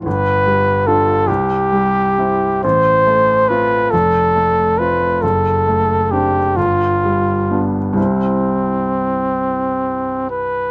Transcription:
<<
  \new Staff \with { instrumentName = "Trumpet" } { \time 6/8 \key c \major \tempo 4. = 45 b'4 a'8 g'4. | c''4 b'8 a'4 b'8 | a'4 g'8 f'4 r8 | c'2~ c'8 b'8 | }
  \new Staff \with { instrumentName = "Grand piano" } { \time 6/8 \key c \major g,,8 g8 <d' f'>8 c,8 g8 <c' e'>8 | a,,8 a8 <c' f'>8 f,,8 a8 <c' f'>8 | fis,,8 a8 <c' d'>8 g,,8 g8 <b d'>8 | <c, g c' e'>2. | }
>>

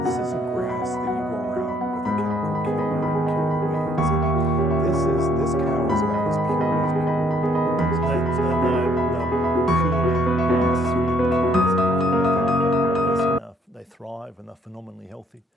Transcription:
<<
  \new Staff \with { instrumentName = "Grand piano" } { \time 4/4 \key b \major \tempo 4 = 126 << { r4 r16 b''8 r2 r16 | \key gis \minor b''8 r2. r8 | cis'''8 r2. r8 | b''8 r2. r8 |
b''8 r2. r8 | \key cis \dorian cis'''8 r2. r8 | dis'''8 r2. r8 | } \\ { fis''16 dis''16 e''16 dis''16 fis'8 fis''16 b''16 fis''16 dis''16 e''16 dis''16 fis'16 b''16 fis''16 b''16 | r16 gis'16 <dis'' b''>16 dis16 b''16 gis'16 <dis'' b''>16 dis16 b''16 gis'16 <dis'' b''>16 dis16 b''16 gis'16 <dis'' b''>16 dis16 | r16 g'16 <e'' cis'''>16 ais,16 cis'''16 g'16 <e'' cis'''>16 ais,16 cis'''16 g'16 <e'' cis'''>16 ais,16 cis'''16 g'16 <e'' cis'''>16 ais,16 | r16 gis'16 <dis'' b''>16 dis16 b''16 gis'16 <dis'' b''>16 dis16 b''16 gis'16 <dis'' b''>16 dis16 b''16 gis'16 <dis'' b''>16 dis16 |
r16 gis'16 <e'' b''>16 b,16 b''16 gis'16 <e'' b''>16 b,16 b''16 gis'16 <e'' b''>16 b,16 b''16 gis'16 <e'' b''>16 b,16 | r16 b'16 <e'' cis'''>16 b,16 cis'''16 b'16 <e'' cis'''>16 b,16 cis'''16 b'16 <e'' cis'''>16 b,16 cis'''16 b'16 <e'' cis'''>16 b,16 | r16 ais'16 <e'' dis'''>16 cis16 dis'''16 ais'16 <e'' dis'''>16 cis16 dis'''16 ais'16 <e'' dis'''>16 cis16 dis'''16 ais'16 <e'' dis'''>16 cis16 | } >> }
  \new Staff \with { instrumentName = "Grand piano" } { \time 4/4 \key b \major b,4 fis8 b8 fis8. r16 fis8 b8 | \key gis \minor gis,4~ gis,16 b8 b16 dis8 r8. b8 b16 | dis,4~ dis,16 cis'8 cis'16 ais,8 r8. cis'8 cis'16 | gis,4~ gis,16 b8 b16 dis8 r8. b8 b16 |
e,4~ e,16 b8 b16 b,8 r8. b8 b16 | \key cis \dorian e,4~ e,16 b8 b16 e,4~ e,16 b8 b16 | fis,4~ fis,16 ais8 ais16 cis8 r8. ais8 ais16 | }
>>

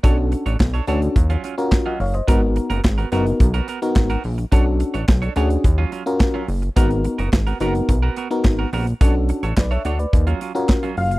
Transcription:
<<
  \new Staff \with { instrumentName = "Analog synth lead" } { \time 4/4 \key gis \minor \tempo 4 = 107 r1 | r1 | r1 | r1 |
r2. r8 eis''8 | }
  \new Staff \with { instrumentName = "FM electric piano" } { \time 4/4 \key gis \minor << { r2. r16 <dis'' fis''>16 <cis'' eis''>16 <bis' dis''>16~ | <bis' dis''>16 r2. r8. | r1 | r1 |
r4 <b' d''>16 <cis'' e''>16 <d'' fis''>16 <b' d''>8 r4. r16 | } \\ { <cis' d' fis' a'>8. r8. <cis' d' fis' a'>8 r8. <cis' eis' fis' ais'>8. r8 | <b dis' fis' ais'>8. r8. <b dis' fis' ais'>8. r8 <b dis' fis' ais'>8. r8 | <cis' d' fis' a'>8. r8. <cis' d' fis' gis'>8 r8. <cis' eis' fis' ais'>8. r8 | <b dis' fis' ais'>8. r8. <b dis' fis' ais'>8. r8 <b dis' fis' ais'>8. r8 |
<cis' d' fis' a'>8. r2 <cis' eis' fis' ais'>8. r8 | } >> }
  \new Staff \with { instrumentName = "Clean electric guitar" } { \time 4/4 \key gis \minor <d' a' cis''>16 r8 <d' a' cis''>16 r16 <d' a' cis''>16 <d' a' cis''>16 r8 <fis cis' eis'>16 <fis cis' eis'>16 r8 <fis cis' eis'>16 r8 | <b fis' ais'>16 r8 <b fis' ais'>16 r16 <b fis' ais'>16 <b fis' ais'>16 r8 <b fis' ais'>16 <b fis' ais'>16 r8 <b fis' ais'>16 r8 | <d' a' cis''>16 r8 <d' a' cis''>16 r16 <d' a' cis''>16 <d' a' cis''>16 r8 <fis cis' eis'>16 <fis cis' eis'>16 r8 <fis cis' eis'>16 r8 | <b fis' ais'>16 r8 <b fis' ais'>16 r16 <b fis' ais'>16 <b fis' ais'>16 r8 <b fis' ais'>16 <b fis' ais'>16 r8 <b fis' ais'>16 <b fis' ais'>16 r16 |
<d' a' cis''>16 r8 <d' a' cis''>16 r16 <d' a' cis''>16 <d' a' cis''>16 r8 <fis cis' eis'>16 <fis cis' eis'>16 r8 <fis cis' eis'>16 r8 | }
  \new Staff \with { instrumentName = "Analog synth bass" } { \clef bass \time 4/4 \key gis \minor b,,8. a,,16 b,,8 d,8 dis,8 r4 fis,,8 | gis,,8. fis,,16 gis,,8 fis,,8 b,,8 r8 gis,,8 ais,,8 | b,,8. a,,16 b,,8 d,8 dis,8 r4 fis,,8 | gis,,8. fis,,16 gis,,8 fis,,8 b,,8 r8 gis,,8 ais,,8 |
b,,8. a,,16 b,,8 d,8 dis,8 r4 fis,,8 | }
  \new DrumStaff \with { instrumentName = "Drums" } \drummode { \time 4/4 <hh bd>8 hh16 hh16 <hc bd sn>16 hh16 hh16 hh16 <hh bd>16 hh16 hh16 hh16 <hc bd sn>8 hho16 hh16 | <hh bd>8 hh16 hh16 <hc bd sn>16 hh16 hh16 hh16 <hh bd>16 hh16 hh16 hh16 <hc bd sn>16 hh16 hho16 hh16 | <hh bd>8 hh16 hh16 <hc bd sn>16 hh16 hh16 hh16 <hh bd>8 hh16 hh16 <hc bd sn>8 hho16 hh16 | <hh bd>16 hh16 hh16 hh16 <hc bd sn>16 hh16 hh16 hh16 <hh bd>8 hh16 hh16 <hc bd sn>8 hho16 hh16 |
<hh bd>8 hh16 hh16 <hc bd sn>16 hh16 hh16 hh16 <hh bd>16 hh16 hh16 hh16 <hc bd sn>16 hh16 hho16 hh16 | }
>>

